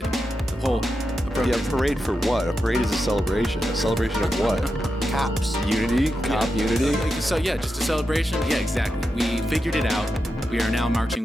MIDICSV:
0, 0, Header, 1, 7, 480
1, 0, Start_track
1, 0, Tempo, 348837
1, 1622, Time_signature, 4, 2, 24, 8
1, 15347, End_track
2, 0, Start_track
2, 0, Title_t, "Synth stab"
2, 0, Program_c, 0, 62
2, 1863, Note_on_c, 0, 55, 90
2, 1863, Note_on_c, 0, 62, 82
2, 1863, Note_on_c, 0, 70, 104
2, 1927, Note_off_c, 0, 55, 0
2, 1927, Note_off_c, 0, 62, 0
2, 1927, Note_off_c, 0, 70, 0
2, 3783, Note_on_c, 0, 55, 94
2, 3783, Note_on_c, 0, 62, 88
2, 3783, Note_on_c, 0, 70, 98
2, 3846, Note_off_c, 0, 62, 0
2, 3847, Note_off_c, 0, 55, 0
2, 3847, Note_off_c, 0, 70, 0
2, 5703, Note_on_c, 0, 55, 92
2, 5703, Note_on_c, 0, 62, 86
2, 5703, Note_on_c, 0, 70, 109
2, 5767, Note_off_c, 0, 55, 0
2, 5767, Note_off_c, 0, 62, 0
2, 5767, Note_off_c, 0, 70, 0
2, 7623, Note_on_c, 0, 62, 86
2, 7623, Note_on_c, 0, 70, 101
2, 7624, Note_on_c, 0, 55, 98
2, 7687, Note_off_c, 0, 55, 0
2, 7687, Note_off_c, 0, 62, 0
2, 7687, Note_off_c, 0, 70, 0
2, 9543, Note_on_c, 0, 57, 92
2, 9543, Note_on_c, 0, 64, 85
2, 9543, Note_on_c, 0, 72, 102
2, 9607, Note_off_c, 0, 57, 0
2, 9607, Note_off_c, 0, 64, 0
2, 9607, Note_off_c, 0, 72, 0
2, 11462, Note_on_c, 0, 72, 106
2, 11463, Note_on_c, 0, 57, 92
2, 11463, Note_on_c, 0, 64, 85
2, 11526, Note_off_c, 0, 72, 0
2, 11527, Note_off_c, 0, 57, 0
2, 11527, Note_off_c, 0, 64, 0
2, 13383, Note_on_c, 0, 57, 91
2, 13383, Note_on_c, 0, 64, 84
2, 13383, Note_on_c, 0, 72, 100
2, 13447, Note_off_c, 0, 57, 0
2, 13447, Note_off_c, 0, 64, 0
2, 13447, Note_off_c, 0, 72, 0
2, 15303, Note_on_c, 0, 57, 96
2, 15303, Note_on_c, 0, 64, 84
2, 15303, Note_on_c, 0, 72, 104
2, 15347, Note_off_c, 0, 57, 0
2, 15347, Note_off_c, 0, 64, 0
2, 15347, Note_off_c, 0, 72, 0
2, 15347, End_track
3, 0, Start_track
3, 0, Title_t, "Synth drone"
3, 0, Program_c, 1, 95
3, 0, Note_on_c, 1, 57, 88
3, 0, Note_on_c, 1, 60, 79
3, 0, Note_on_c, 1, 62, 97
3, 1567, Note_off_c, 1, 57, 0
3, 1567, Note_off_c, 1, 60, 0
3, 1622, Note_on_c, 1, 69, 81
3, 1622, Note_on_c, 1, 70, 94
3, 1623, Note_on_c, 1, 55, 86
3, 9247, Note_off_c, 1, 62, 0
3, 9247, Note_off_c, 1, 69, 0
3, 9247, Note_off_c, 1, 70, 0
3, 9248, Note_off_c, 1, 55, 0
3, 9303, Note_on_c, 1, 57, 88
3, 9303, Note_on_c, 1, 60, 84
3, 9303, Note_on_c, 1, 64, 98
3, 15347, Note_off_c, 1, 57, 0
3, 15347, Note_off_c, 1, 60, 0
3, 15347, Note_off_c, 1, 64, 0
3, 15347, End_track
4, 0, Start_track
4, 0, Title_t, "Wobble bass"
4, 0, Program_c, 2, 39
4, 0, Note_on_c, 2, 34, 94
4, 163, Note_off_c, 2, 34, 0
4, 2823, Note_on_c, 2, 33, 93
4, 4003, Note_off_c, 2, 33, 0
4, 4022, Note_on_c, 2, 31, 100
4, 4723, Note_off_c, 2, 31, 0
4, 6663, Note_on_c, 2, 33, 91
4, 7844, Note_off_c, 2, 33, 0
4, 7863, Note_on_c, 2, 31, 105
4, 8083, Note_off_c, 2, 31, 0
4, 8102, Note_on_c, 2, 31, 99
4, 8563, Note_off_c, 2, 31, 0
4, 10503, Note_on_c, 2, 34, 97
4, 11683, Note_off_c, 2, 34, 0
4, 11702, Note_on_c, 2, 33, 101
4, 12403, Note_off_c, 2, 33, 0
4, 14343, Note_on_c, 2, 34, 97
4, 15347, Note_off_c, 2, 34, 0
4, 15347, End_track
5, 0, Start_track
5, 0, Title_t, "Wobble bass"
5, 0, Program_c, 3, 39
5, 182, Note_on_c, 3, 33, 96
5, 1603, Note_off_c, 3, 33, 0
5, 1623, Note_on_c, 3, 31, 100
5, 2803, Note_off_c, 3, 31, 0
5, 4743, Note_on_c, 3, 29, 105
5, 4964, Note_off_c, 3, 29, 0
5, 4982, Note_on_c, 3, 31, 104
5, 5443, Note_off_c, 3, 31, 0
5, 5462, Note_on_c, 3, 31, 98
5, 6643, Note_off_c, 3, 31, 0
5, 8582, Note_on_c, 3, 31, 101
5, 9283, Note_off_c, 3, 31, 0
5, 9302, Note_on_c, 3, 33, 98
5, 10142, Note_off_c, 3, 33, 0
5, 10142, Note_on_c, 3, 32, 98
5, 10483, Note_off_c, 3, 32, 0
5, 12423, Note_on_c, 3, 31, 99
5, 12644, Note_off_c, 3, 31, 0
5, 12663, Note_on_c, 3, 33, 100
5, 13123, Note_off_c, 3, 33, 0
5, 13143, Note_on_c, 3, 33, 100
5, 14323, Note_off_c, 3, 33, 0
5, 15347, End_track
6, 0, Start_track
6, 0, Title_t, "Zap"
6, 0, Program_c, 4, 103
6, 902, Note_on_c, 4, 60, 62
6, 1022, Note_off_c, 4, 60, 0
6, 15347, End_track
7, 0, Start_track
7, 0, Title_t, "Drums"
7, 63, Note_on_c, 9, 36, 108
7, 63, Note_on_c, 9, 42, 37
7, 182, Note_off_c, 9, 42, 0
7, 182, Note_on_c, 9, 38, 127
7, 182, Note_on_c, 9, 42, 92
7, 200, Note_off_c, 9, 36, 0
7, 320, Note_off_c, 9, 38, 0
7, 320, Note_off_c, 9, 42, 0
7, 422, Note_on_c, 9, 42, 57
7, 543, Note_on_c, 9, 36, 113
7, 560, Note_off_c, 9, 42, 0
7, 662, Note_on_c, 9, 37, 35
7, 662, Note_on_c, 9, 42, 95
7, 663, Note_off_c, 9, 36, 0
7, 663, Note_on_c, 9, 36, 65
7, 800, Note_off_c, 9, 36, 0
7, 800, Note_off_c, 9, 37, 0
7, 800, Note_off_c, 9, 42, 0
7, 902, Note_on_c, 9, 42, 62
7, 903, Note_on_c, 9, 36, 107
7, 1039, Note_off_c, 9, 42, 0
7, 1040, Note_off_c, 9, 36, 0
7, 1141, Note_on_c, 9, 38, 124
7, 1141, Note_on_c, 9, 42, 86
7, 1279, Note_off_c, 9, 38, 0
7, 1279, Note_off_c, 9, 42, 0
7, 1382, Note_on_c, 9, 42, 63
7, 1502, Note_off_c, 9, 42, 0
7, 1502, Note_on_c, 9, 37, 33
7, 1502, Note_on_c, 9, 42, 36
7, 1622, Note_off_c, 9, 42, 0
7, 1622, Note_on_c, 9, 42, 93
7, 1623, Note_on_c, 9, 36, 119
7, 1639, Note_off_c, 9, 37, 0
7, 1759, Note_off_c, 9, 42, 0
7, 1760, Note_off_c, 9, 36, 0
7, 1862, Note_on_c, 9, 42, 62
7, 1982, Note_off_c, 9, 42, 0
7, 1982, Note_on_c, 9, 42, 35
7, 1983, Note_on_c, 9, 36, 101
7, 2101, Note_off_c, 9, 42, 0
7, 2101, Note_on_c, 9, 38, 126
7, 2101, Note_on_c, 9, 42, 95
7, 2120, Note_off_c, 9, 36, 0
7, 2239, Note_off_c, 9, 38, 0
7, 2239, Note_off_c, 9, 42, 0
7, 2341, Note_on_c, 9, 37, 51
7, 2341, Note_on_c, 9, 42, 61
7, 2463, Note_on_c, 9, 36, 110
7, 2479, Note_off_c, 9, 37, 0
7, 2479, Note_off_c, 9, 42, 0
7, 2581, Note_on_c, 9, 42, 89
7, 2600, Note_off_c, 9, 36, 0
7, 2702, Note_on_c, 9, 37, 54
7, 2719, Note_off_c, 9, 42, 0
7, 2821, Note_on_c, 9, 42, 63
7, 2823, Note_on_c, 9, 36, 66
7, 2839, Note_off_c, 9, 37, 0
7, 2959, Note_off_c, 9, 42, 0
7, 2960, Note_off_c, 9, 36, 0
7, 3061, Note_on_c, 9, 38, 122
7, 3061, Note_on_c, 9, 42, 94
7, 3199, Note_off_c, 9, 38, 0
7, 3199, Note_off_c, 9, 42, 0
7, 3301, Note_on_c, 9, 42, 63
7, 3439, Note_off_c, 9, 42, 0
7, 3542, Note_on_c, 9, 42, 98
7, 3543, Note_on_c, 9, 36, 124
7, 3662, Note_off_c, 9, 42, 0
7, 3662, Note_on_c, 9, 42, 36
7, 3680, Note_off_c, 9, 36, 0
7, 3782, Note_off_c, 9, 42, 0
7, 3782, Note_on_c, 9, 42, 67
7, 3902, Note_off_c, 9, 42, 0
7, 3902, Note_on_c, 9, 42, 36
7, 3903, Note_on_c, 9, 36, 103
7, 4022, Note_off_c, 9, 42, 0
7, 4022, Note_on_c, 9, 38, 119
7, 4022, Note_on_c, 9, 42, 94
7, 4040, Note_off_c, 9, 36, 0
7, 4160, Note_off_c, 9, 38, 0
7, 4160, Note_off_c, 9, 42, 0
7, 4262, Note_on_c, 9, 42, 61
7, 4383, Note_on_c, 9, 36, 106
7, 4400, Note_off_c, 9, 42, 0
7, 4502, Note_on_c, 9, 37, 37
7, 4502, Note_on_c, 9, 42, 96
7, 4503, Note_off_c, 9, 36, 0
7, 4503, Note_on_c, 9, 36, 60
7, 4640, Note_off_c, 9, 36, 0
7, 4640, Note_off_c, 9, 37, 0
7, 4640, Note_off_c, 9, 42, 0
7, 4743, Note_on_c, 9, 36, 104
7, 4743, Note_on_c, 9, 42, 65
7, 4880, Note_off_c, 9, 36, 0
7, 4880, Note_off_c, 9, 42, 0
7, 4983, Note_on_c, 9, 38, 117
7, 4983, Note_on_c, 9, 42, 91
7, 5120, Note_off_c, 9, 38, 0
7, 5120, Note_off_c, 9, 42, 0
7, 5223, Note_on_c, 9, 42, 65
7, 5342, Note_off_c, 9, 42, 0
7, 5342, Note_on_c, 9, 37, 32
7, 5342, Note_on_c, 9, 42, 37
7, 5462, Note_off_c, 9, 42, 0
7, 5462, Note_on_c, 9, 42, 98
7, 5463, Note_on_c, 9, 36, 117
7, 5480, Note_off_c, 9, 37, 0
7, 5600, Note_off_c, 9, 36, 0
7, 5600, Note_off_c, 9, 42, 0
7, 5702, Note_on_c, 9, 42, 69
7, 5822, Note_off_c, 9, 42, 0
7, 5822, Note_on_c, 9, 42, 37
7, 5823, Note_on_c, 9, 36, 96
7, 5942, Note_off_c, 9, 42, 0
7, 5942, Note_on_c, 9, 38, 120
7, 5942, Note_on_c, 9, 42, 98
7, 5960, Note_off_c, 9, 36, 0
7, 6080, Note_off_c, 9, 38, 0
7, 6080, Note_off_c, 9, 42, 0
7, 6183, Note_on_c, 9, 42, 67
7, 6303, Note_on_c, 9, 36, 104
7, 6320, Note_off_c, 9, 42, 0
7, 6423, Note_on_c, 9, 42, 102
7, 6441, Note_off_c, 9, 36, 0
7, 6542, Note_on_c, 9, 37, 52
7, 6560, Note_off_c, 9, 42, 0
7, 6662, Note_on_c, 9, 42, 67
7, 6663, Note_on_c, 9, 36, 59
7, 6680, Note_off_c, 9, 37, 0
7, 6800, Note_off_c, 9, 42, 0
7, 6801, Note_off_c, 9, 36, 0
7, 6902, Note_on_c, 9, 38, 120
7, 6902, Note_on_c, 9, 42, 99
7, 7040, Note_off_c, 9, 38, 0
7, 7040, Note_off_c, 9, 42, 0
7, 7142, Note_on_c, 9, 42, 66
7, 7280, Note_off_c, 9, 42, 0
7, 7382, Note_on_c, 9, 42, 102
7, 7383, Note_on_c, 9, 36, 122
7, 7503, Note_off_c, 9, 42, 0
7, 7503, Note_on_c, 9, 42, 37
7, 7521, Note_off_c, 9, 36, 0
7, 7622, Note_off_c, 9, 42, 0
7, 7622, Note_on_c, 9, 42, 70
7, 7743, Note_off_c, 9, 42, 0
7, 7743, Note_on_c, 9, 36, 100
7, 7743, Note_on_c, 9, 42, 40
7, 7862, Note_off_c, 9, 42, 0
7, 7862, Note_on_c, 9, 38, 122
7, 7862, Note_on_c, 9, 42, 101
7, 7880, Note_off_c, 9, 36, 0
7, 8000, Note_off_c, 9, 38, 0
7, 8000, Note_off_c, 9, 42, 0
7, 8102, Note_on_c, 9, 37, 53
7, 8102, Note_on_c, 9, 42, 68
7, 8223, Note_on_c, 9, 36, 104
7, 8240, Note_off_c, 9, 37, 0
7, 8240, Note_off_c, 9, 42, 0
7, 8342, Note_on_c, 9, 37, 39
7, 8342, Note_on_c, 9, 42, 100
7, 8360, Note_off_c, 9, 36, 0
7, 8480, Note_off_c, 9, 37, 0
7, 8480, Note_off_c, 9, 42, 0
7, 8582, Note_on_c, 9, 42, 73
7, 8720, Note_off_c, 9, 42, 0
7, 8822, Note_on_c, 9, 38, 116
7, 8822, Note_on_c, 9, 42, 101
7, 8960, Note_off_c, 9, 38, 0
7, 8960, Note_off_c, 9, 42, 0
7, 9062, Note_on_c, 9, 38, 62
7, 9062, Note_on_c, 9, 42, 69
7, 9182, Note_off_c, 9, 38, 0
7, 9182, Note_off_c, 9, 42, 0
7, 9182, Note_on_c, 9, 38, 74
7, 9182, Note_on_c, 9, 42, 38
7, 9302, Note_off_c, 9, 42, 0
7, 9302, Note_on_c, 9, 36, 127
7, 9302, Note_on_c, 9, 42, 96
7, 9302, Note_on_c, 9, 49, 108
7, 9320, Note_off_c, 9, 38, 0
7, 9440, Note_off_c, 9, 36, 0
7, 9440, Note_off_c, 9, 42, 0
7, 9440, Note_off_c, 9, 49, 0
7, 9542, Note_on_c, 9, 42, 69
7, 9663, Note_on_c, 9, 36, 107
7, 9680, Note_off_c, 9, 42, 0
7, 9782, Note_on_c, 9, 38, 126
7, 9782, Note_on_c, 9, 42, 96
7, 9800, Note_off_c, 9, 36, 0
7, 9920, Note_off_c, 9, 38, 0
7, 9920, Note_off_c, 9, 42, 0
7, 10022, Note_on_c, 9, 37, 32
7, 10022, Note_on_c, 9, 42, 63
7, 10143, Note_on_c, 9, 36, 110
7, 10160, Note_off_c, 9, 37, 0
7, 10160, Note_off_c, 9, 42, 0
7, 10262, Note_on_c, 9, 37, 39
7, 10262, Note_on_c, 9, 42, 101
7, 10280, Note_off_c, 9, 36, 0
7, 10400, Note_off_c, 9, 37, 0
7, 10400, Note_off_c, 9, 42, 0
7, 10502, Note_on_c, 9, 42, 72
7, 10503, Note_on_c, 9, 36, 64
7, 10640, Note_off_c, 9, 36, 0
7, 10640, Note_off_c, 9, 42, 0
7, 10742, Note_on_c, 9, 38, 121
7, 10742, Note_on_c, 9, 42, 96
7, 10880, Note_off_c, 9, 38, 0
7, 10880, Note_off_c, 9, 42, 0
7, 10982, Note_on_c, 9, 42, 66
7, 11120, Note_off_c, 9, 42, 0
7, 11222, Note_on_c, 9, 42, 96
7, 11223, Note_on_c, 9, 36, 127
7, 11360, Note_off_c, 9, 36, 0
7, 11360, Note_off_c, 9, 42, 0
7, 11463, Note_on_c, 9, 42, 65
7, 11583, Note_on_c, 9, 36, 112
7, 11583, Note_on_c, 9, 38, 38
7, 11600, Note_off_c, 9, 42, 0
7, 11703, Note_off_c, 9, 38, 0
7, 11703, Note_on_c, 9, 38, 127
7, 11703, Note_on_c, 9, 42, 99
7, 11720, Note_off_c, 9, 36, 0
7, 11840, Note_off_c, 9, 38, 0
7, 11840, Note_off_c, 9, 42, 0
7, 11943, Note_on_c, 9, 42, 64
7, 12063, Note_on_c, 9, 36, 114
7, 12080, Note_off_c, 9, 42, 0
7, 12183, Note_off_c, 9, 36, 0
7, 12183, Note_on_c, 9, 36, 64
7, 12183, Note_on_c, 9, 42, 95
7, 12303, Note_on_c, 9, 37, 37
7, 12320, Note_off_c, 9, 36, 0
7, 12321, Note_off_c, 9, 42, 0
7, 12423, Note_on_c, 9, 36, 109
7, 12423, Note_on_c, 9, 42, 66
7, 12441, Note_off_c, 9, 37, 0
7, 12560, Note_off_c, 9, 36, 0
7, 12561, Note_off_c, 9, 42, 0
7, 12663, Note_on_c, 9, 38, 126
7, 12663, Note_on_c, 9, 42, 93
7, 12783, Note_on_c, 9, 37, 36
7, 12800, Note_off_c, 9, 38, 0
7, 12800, Note_off_c, 9, 42, 0
7, 12903, Note_on_c, 9, 42, 67
7, 12921, Note_off_c, 9, 37, 0
7, 13041, Note_off_c, 9, 42, 0
7, 13143, Note_on_c, 9, 36, 125
7, 13143, Note_on_c, 9, 42, 94
7, 13280, Note_off_c, 9, 36, 0
7, 13280, Note_off_c, 9, 42, 0
7, 13383, Note_on_c, 9, 42, 62
7, 13503, Note_on_c, 9, 36, 114
7, 13521, Note_off_c, 9, 42, 0
7, 13623, Note_on_c, 9, 38, 127
7, 13623, Note_on_c, 9, 42, 94
7, 13640, Note_off_c, 9, 36, 0
7, 13761, Note_off_c, 9, 38, 0
7, 13761, Note_off_c, 9, 42, 0
7, 13863, Note_on_c, 9, 37, 34
7, 13863, Note_on_c, 9, 42, 66
7, 13983, Note_on_c, 9, 36, 111
7, 14001, Note_off_c, 9, 37, 0
7, 14001, Note_off_c, 9, 42, 0
7, 14103, Note_on_c, 9, 37, 40
7, 14103, Note_on_c, 9, 42, 92
7, 14120, Note_off_c, 9, 36, 0
7, 14240, Note_off_c, 9, 37, 0
7, 14240, Note_off_c, 9, 42, 0
7, 14343, Note_on_c, 9, 36, 68
7, 14343, Note_on_c, 9, 42, 64
7, 14480, Note_off_c, 9, 36, 0
7, 14480, Note_off_c, 9, 42, 0
7, 14583, Note_on_c, 9, 38, 127
7, 14583, Note_on_c, 9, 42, 91
7, 14720, Note_off_c, 9, 38, 0
7, 14720, Note_off_c, 9, 42, 0
7, 14823, Note_on_c, 9, 42, 66
7, 14960, Note_off_c, 9, 42, 0
7, 15063, Note_on_c, 9, 36, 127
7, 15063, Note_on_c, 9, 42, 89
7, 15200, Note_off_c, 9, 36, 0
7, 15200, Note_off_c, 9, 42, 0
7, 15302, Note_on_c, 9, 42, 62
7, 15347, Note_off_c, 9, 42, 0
7, 15347, End_track
0, 0, End_of_file